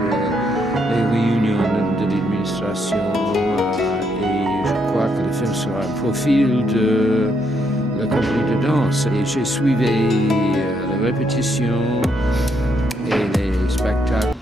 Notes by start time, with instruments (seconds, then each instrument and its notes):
Already playing: grand piano B2 B3 A4 D#5 B5 C#6, ambient pad A3 B3 D#4, downlifter
0.12 grand piano C#5 A5
0.32 grand piano B4 G#5
0.55 grand piano A4 F#5
0.74 grand piano C#3 C#4 B4 F5
1.59 grand piano F#3 C#4 G#4, ambient pad F#3 C#4 E4 G#4 A#4
1.64 grand piano E5
1.69 grand piano A#4
2.92 grand piano E5
3.14 nylon-string guitar E4
3.34 nylon-string guitar G#4, grand piano F#5
3.58 nylon-string guitar A#4, grand piano F#5
3.78 nylon-string guitar F#4, grand piano E5
4.02 nylon-string guitar E4
4.23 grand piano F#5
4.46 grand piano A#5
4.64 grand piano C#3 B3 E4 G#5, ambient pad C#3 G#3 B3 D#5
4.69 grand piano D5
4.75 grand piano D#5
8.11 grand piano C#3 C#4 E4 G#4, ambient pad A3 C#4 B4 G#5
8.15 grand piano A4 B4
9.87 nylon-string guitar G#4, ambient pad C#5
10.10 nylon-string guitar F#4
10.30 nylon-string guitar E4
10.53 nylon-string guitar C#4
12.02 808-style bass B1, grand piano B2 A3 D#4, ambient pad A3 B3 D#4, kick, closed hi-hat
12.07 grand piano B4
12.48 closed hi-hat
12.91 finger snap, closed hi-hat
13.34 808-style bass B1, kick, closed hi-hat
13.78 grand piano F#4 D#5, closed hi-hat
14.22 grand piano A4 F#5, closed hi-hat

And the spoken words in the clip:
euh, les réunions de, l'administration euh, et je crois que le film sera un profil de la compagnie de danse. Et j'ai suivi euh, les répétitions et les spectacles